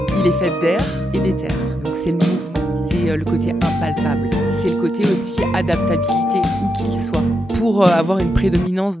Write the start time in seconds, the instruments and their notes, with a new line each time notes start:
Already playing: reed electric piano D4 D#4 A#4
0.07 fingered electric bass C2, clean electric guitar C3 G3 A#3 D#4, kick, closed hi-hat
0.12 clean electric guitar D5
0.25 muted clean electric guitar stroke
0.42 reed electric piano C4 D#4 A#4, muted clean electric guitar stroke, closed hi-hat
0.47 clean electric guitar D#5
0.60 clean electric guitar G3 A#3 D#4
0.78 fingered electric bass C2, muted clean electric guitar stroke, kick, snare, closed hi-hat, tambourine
1.13 clean electric guitar C3 G3 A#3 D#4, reed electric piano C4 D#4 A#4, closed hi-hat
1.31 muted clean electric guitar stroke
1.48 fingered electric bass C2, clean electric guitar C3 G3 A#3 D#4, kick, closed hi-hat
1.67 muted clean electric guitar stroke
1.84 reed electric piano C4 D#4 A#4, muted clean electric guitar stroke, closed hi-hat
2.19 clean electric guitar C3 G3 A#3 D#4, reed electric piano D#5, snare, closed hi-hat, tambourine
2.38 muted clean electric guitar stroke
2.55 fingered electric bass C2, reed electric piano D4 D#4 A#4 G5, muted clean electric guitar stroke, kick, closed hi-hat
2.90 fingered electric bass G1, clean electric guitar G2 F3 A#3 D4, kick, closed hi-hat
3.08 muted clean electric guitar stroke
3.25 reed electric piano A#3 F4 A4, muted clean electric guitar stroke, closed hi-hat
3.43 clean electric guitar F3 A#3 D4
3.62 fingered electric bass G1, clean electric guitar G4, kick, snare, closed hi-hat, tambourine
3.96 fingered electric bass G1, clean electric guitar G2 F3 A#3 D4 A#4, reed electric piano A#3 F4 A#4, closed hi-hat
4.14 muted clean electric guitar stroke
4.31 fingered electric bass G1, clean electric guitar G2 F3 A#3 D4 A#4, kick, closed hi-hat
4.49 muted clean electric guitar stroke
4.66 reed electric piano A#3 F4 A#4, muted clean electric guitar stroke, closed hi-hat
5.01 clean electric guitar G2 F3 A#3 D4, snare, closed hi-hat, tambourine
5.19 muted clean electric guitar stroke, muted fingered electric bass stroke
5.37 fingered electric bass G1, reed electric piano A#3 F4 A4, clean electric guitar C5, muted clean electric guitar stroke, kick, closed hi-hat
5.73 fingered electric bass G1, clean electric guitar G2 F3 A#3 D4 D5, kick, closed hi-hat
5.90 muted clean electric guitar stroke
6.08 reed electric piano A#3 F4 A4, clean electric guitar G5, muted clean electric guitar stroke, closed hi-hat
6.26 clean electric guitar F3 A#3 D4
6.44 fingered electric bass G1, kick, snare, closed hi-hat, tambourine
6.78 clean electric guitar G2 F3 A#3 D4, reed electric piano A#3 F4 A4, closed hi-hat
6.97 muted clean electric guitar stroke
7.14 fingered electric bass G1, clean electric guitar G2 F3 A#3 D4, kick, closed hi-hat
7.32 muted clean electric guitar stroke
7.49 reed electric piano A#3 F4 A4, muted clean electric guitar stroke, closed hi-hat
7.84 clean electric guitar G2 F3 A#3 D4, snare, closed hi-hat, tambourine
8.03 muted clean electric guitar stroke
8.19 fingered electric bass C2, reed electric piano A#3 F4 A4, muted clean electric guitar stroke, kick, closed hi-hat
8.55 fingered electric bass D2, clean electric guitar D3 F#3 C4 F4, kick, closed hi-hat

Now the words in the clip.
Il est fait d'air et d'éther. Donc c'est le mouvement, c'est euh, le côté impalpable. C'est le côté aussi adaptabilité, où qu'il soit pour euh, avoir une prédominance